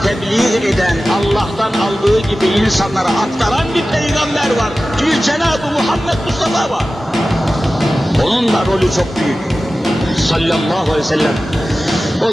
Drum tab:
CC |----------------|----------------|----------------|x---------------|
HH |o---o---o---o---|o---o---o---o---|o---o---o-------|----o---o---o---|
SD |----o------oo---|----o-------o---|----o------oo---|----o-------o---|
FT |----------------|----------------|--------------o-|----------------|
BD |o-------o-o---oo|o-------o-o---oo|o-------o-o-----|o-----o-o-o-----|

CC |----------------|----------------|----------------|----------------|
HH |o---o---o---o---|o---o---o---o---|o---o---o---o---|o---o---o---o---|
SD |----o-------o---|----o-------o---|----o-------o---|----o-------o---|
FT |----------------|----------------|----------------|----------------|
BD |o-----o-o-o-----|o-----o-o-o-----|o-----o-o-o-----|o-----o-o-o-----|

CC |----------------|
HH |o---o---o---o---|
SD |----o-------o---|
FT |----------------|
BD |o-----o-o-o-----|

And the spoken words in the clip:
tebliğ eden, Allah'tan aldığı gibi insanlara aktaran bir peygamber var. Bir Cenab-ı Muhammed Mustafa var. Onun da rolü çok büyük. Sallallahu aleyhi ve sellem. O